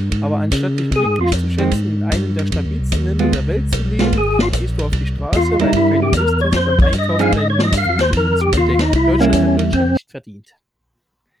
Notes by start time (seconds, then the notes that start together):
Already playing: G2
0.11 G#2, kick, ride
0.51 C#3, kick, hi-hat pedal, ride
0.78 ride
0.91 C3, kick, ride
0.96 G#4
1.05 G#2
1.19 F2 F4
1.31 F2, kick, hi-hat pedal, ride
1.58 D#3 G#3 C4, ride
1.71 G#2, kick, ride
2.12 G2, kick, hi-hat pedal, ride
2.39 ride
2.52 F2, kick, ride
2.65 D#2
2.79 C2
2.92 D#2, kick, hi-hat pedal, ride
3.19 G#3 B3 F4, ride
3.32 C#2, kick, ride
3.72 B1, kick, hi-hat pedal, ride
3.99 G#3 B3 F4, snare, ride
4.12 G#1, kick, ride
4.18 G#4
4.39 F4, snare
4.52 A#1, kick, hi-hat pedal, ride
4.79 ride
4.92 C2, kick, ride
5.19 C2
5.32 E2 F4, kick, hi-hat pedal, ride
5.59 E2 G3 A#3 D#4 E4, ride
5.72 G2, kick, ride
5.77 E4
6.02 G4
6.12 E2, kick, hi-hat pedal, ride
6.17 A#4
6.41 C#5
6.52 F2, kick, snare, ride
6.56 C5
6.79 C#5, kick, ride
6.92 G2, kick, hi-hat pedal, ride
6.98 D#5
7.19 F3 C4 D#4 G#4 F5, ride
7.32 G#2, kick, ride
7.37 D#5
7.50 C#5
7.59 snare
7.64 D#5
7.72 G2, kick, hi-hat pedal, ride
7.77 F5
7.85 F2
7.99 D#2 C5, snare, ride
8.12 F2, kick, ride
8.17 A#4
8.41 G4
8.52 D#2, kick, hi-hat pedal, ride
8.57 F4
8.79 D#4, snare, ride
8.92 C2 E4, kick, ride
9.20 G3 A#3 C#4 E4
9.32 E2, kick, hi-hat pedal, ride
9.59 ride
9.72 F2 C4, kick, ride